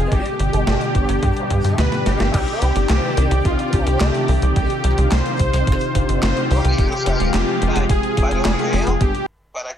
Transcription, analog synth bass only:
0.12 0.22 G1 loud
0.39 0.49 G1 medium
0.53 0.63 G1 medium
0.67 0.77 G1 loud
0.95 1.05 G1 medium
1.09 1.19 G1 medium
1.23 1.33 G2 loud
1.51 1.61 G2 medium
1.64 1.74 G2 medium
1.78 1.88 D2 loud
2.06 2.16 G1 medium
2.20 2.30 G1 medium
2.34 2.44 C2 loud
2.62 2.72 C2 medium
2.76 2.86 G1 medium
2.90 3.00 C2 loud
3.17 3.27 C2 loud
3.31 3.41 C2 medium
3.45 3.55 C2 loud
3.73 3.83 C2 loud
3.87 3.97 C2 medium
4.01 4.11 C2 loud
4.28 4.38 C2 medium
4.42 4.52 C2 medium
4.56 4.66 C2 loud
4.84 4.94 C2 medium
4.98 5.08 C2 medium
5.12 5.22 C2 loud
5.40 5.50 C2 loud
5.53 5.63 C2 medium
5.67 5.77 G1 loud
5.95 6.05 G1 loud
6.09 6.19 G1 medium
6.23 6.33 G1 loud
6.51 6.61 C2 medium
6.65 6.75 C2 medium
6.78 6.88 F1 loud
7.06 7.16 F1 medium
7.20 7.30 D#1 medium
7.34 7.44 F1 loud
7.62 7.72 F1 loud
7.76 7.86 F1 medium
7.90 8.00 F1 loud
8.17 8.27 F1 loud
8.31 8.41 F1 medium
8.45 8.55 F1 loud
8.73 8.83 F1 medium
8.87 8.97 F1 medium
9.01 9.11 G1 loud

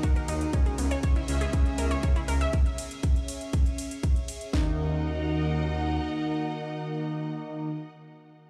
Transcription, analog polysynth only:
0.00 0.50 D#3 loud
0.00 0.50 A#3 medium
0.00 0.50 D#4 loud
0.53 1.25 C#3 medium
0.53 1.25 G#3 medium
0.53 1.25 C#4 medium
1.28 2.50 C#3 loud
1.28 2.50 G#3 medium
1.28 2.50 C#4 loud
4.53 7.70 D#3 medium
4.53 7.70 A#3 medium
4.53 7.70 D#4 loud

